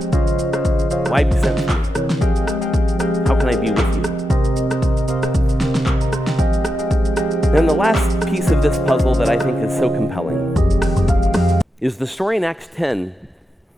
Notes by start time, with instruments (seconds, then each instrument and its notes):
Already playing: tine electric piano F3 C4 G4 G#4 C5 C#5 D#5, analog synth pad F3 G#3 D#5 G5
0.01 shaker
0.12 tine electric piano C#3 C#4 F4 C5 D#5, analog synth pad C#4 G#4, synth stab C5 C#5 D#5 F5, kick, shaker
0.27 shaker
0.39 shaker
0.53 synth stab C5 C#5 D#5 F5, cross-stick, shaker
0.65 kick, shaker
0.79 shaker
0.90 tine electric piano C#3 C#4 F4 C5 F5, synth stab C5 C#5 D#5 F5, shaker
1.05 cross-stick, shaker
1.17 kick, shaker
1.31 kick, shaker
1.42 tine electric piano C#3 C#4 F4 C5 D#5, cross-stick, snare, shaker
1.58 snare, shaker
1.69 analog synth pad E3 C4 A#4 C#5, kick, clap, shaker
1.84 shaker
1.95 tine electric piano C3 C4 E4 A#4 C#5, cross-stick, shaker
2.10 snare, shaker
2.21 tine electric piano F3 C4 G4 G#4 D#5, analog synth pad F3 G#3 D#5 G5, synth stab G#4 D#5 F5 G5, kick, shaker
2.36 shaker
2.47 cross-stick, shaker
2.61 synth stab G#4 D#5 F5 G5, shaker
2.74 kick, shaker
2.88 shaker
2.99 tine electric piano F3 C4 G4 G#4 D#5, synth stab G#4 D#5 F5 G5, cross-stick, shaker
3.14 shaker
3.26 synth stab G#4 D#5 F5 G5, kick, shaker
3.40 cross-stick, shaker
3.51 tine electric piano F3 C4 G4 G#4 A#4, shaker
3.66 synth stab G#4 D#5 F5 G5, shaker
3.78 kick, clap, shaker
3.93 shaker
4.04 cross-stick, shaker
4.19 shaker
4.29 tine electric piano C3 C4 G4 A#4 D#5, analog synth pad C4 A#4 D#5, synth stab A#4 C5 D#5, kick, shaker
4.44 shaker
4.56 shaker
4.70 synth stab A#4 C5 D#5, cross-stick, shaker
4.82 kick, shaker
4.97 shaker
5.08 tine electric piano C3 C4 G4 A#4 F5, synth stab A#4 C5 D#5, shaker
5.23 cross-stick, shaker
5.35 kick, shaker
5.49 shaker
5.60 tine electric piano C3 C4 G4 A#4 C5, snare, shaker
5.75 snare, shaker
5.86 kick, clap, shaker
6.01 tine electric piano A#5, shaker
6.13 tine electric piano C6, cross-stick, shaker
6.27 tine electric piano G5, snare, shaker
6.38 tine electric piano F3 C4 G4 G#4 D#5, analog synth pad F3 G#3 G5, synth stab G#4 D#5 F5 G5, kick, shaker
6.53 shaker
6.65 cross-stick, shaker
6.79 synth stab G#4 D#5 F5 G5, shaker
6.91 kick, shaker
7.05 shaker
7.16 tine electric piano F3 C4 G4 G#4 D#5, synth stab G#4 D#5 F5 G5, cross-stick, shaker
7.31 shaker
7.43 synth stab G#4 D#5 F5 G5, kick, shaker
7.57 cross-stick, shaker
7.69 tine electric piano F3 C4 G4 G#4 C5, shaker
7.83 synth stab G#4 D#5 F5 G5, shaker
7.95 kick, clap, shaker
8.10 shaker
8.21 cross-stick, shaker
8.36 shaker
8.47 tine electric piano C#3 C#4 F4 C5 D#5, analog synth pad C#4 G#4 D#5, synth stab C5 C#5 D#5 F5, kick, shaker
8.62 shaker
8.73 shaker
8.88 synth stab C5 C#5 D#5 F5, cross-stick, shaker
8.99 kick, shaker
9.14 shaker
9.25 tine electric piano C#3 C#4 F4 C5 F5, synth stab C5 C#5 D#5 F5, shaker
9.40 cross-stick, shaker
9.77 tine electric piano C#3 C#4 F4 C5 D#5
10.04 analog synth pad E3 C4 A#4 C#5
10.29 tine electric piano C3 C4 E4 A#4 C#5
10.55 log drum bass F1, analog synth pad D#3 G#3 G5, tine electric piano F3 C4 G4 G#4 D#5, kick, shaker
10.70 shaker
10.82 cross-stick, open hi-hat, shaker
10.96 log drum bass F1, tine electric piano F3 C4 G4 G#4 D#5, shaker
11.08 soft synth lead F5, kick, shaker
11.23 shaker
11.34 log drum bass F2, tine electric piano F3 C4 G4 G#4 D#5, cross-stick, open hi-hat, shaker
11.49 shaker